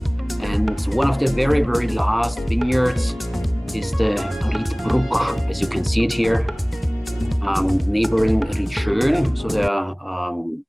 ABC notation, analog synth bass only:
X:1
M:4/4
L:1/16
Q:"Swing 16ths" 1/4=124
K:Bbm
V:1 name="Analog synth bass" clef=bass
B,,,3 F,,,3 B,,,2 B,, z F,,,3 B,,,3 | B,,,3 F,,,3 B,,,2 B,,,2 B,,,3 B,,,3 | B,,,3 F,,,3 B,,,2 B,,,2 B,,,3 B,,,3 | B,,,3 F,,,3 B,,,2 B,,,2 B,,,3 B,,,3 |
B,,,3 F,,,3 B,,,2 A,,,2 A,,,3 A,,,3 |]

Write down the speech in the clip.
And one of the very, very last vineyards is the Riedbruck, as you can see it here, um, neighboring Riedschön. So they're um,